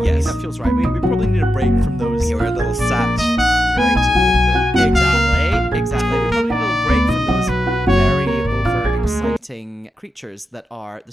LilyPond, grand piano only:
\new Staff \with { instrumentName = "Grand piano" } { \time 4/4 \key ees \minor \tempo 4 = 154 <bes bes' bes''>8 <ees' ees'' ees'''>4 <ces' ces'' ces'''>8 <dis' dis'' dis'''>8 <fis fis' fis''>4 <fis' fis'' fis'''>8 | <ges ges' ges''>4 <bes bes' bes''>4 <f' f'' f'''>8 <aes' aes'' aes'''>4 <bes bes' bes''>8~ | <bes bes' bes''>8 <ees' ees'' ees'''>4 <ces' ces'' ces'''>8 <dis' dis'' dis'''>8 <fis fis' fis''>4 <fis' fis'' fis'''>8 | <ges ges' ges''>4 <bes bes' bes''>4 <f' f'' f'''>8 <aes' aes'' aes'''>4 <bes bes' bes''>8~ |
<bes bes' bes''>8 <ees' ges'' bes''>4 <ces' ces'' ces'''>8 <dis' dis'' dis'''>8 <fis fis' fis''>4 <fis' fis'' fis'''>8 | <ges ges' ges''>4 <bes bes' bes''>4 <f' f'' f'''>8 <aes' aes'' aes'''>4 <bes bes' bes''>8 | }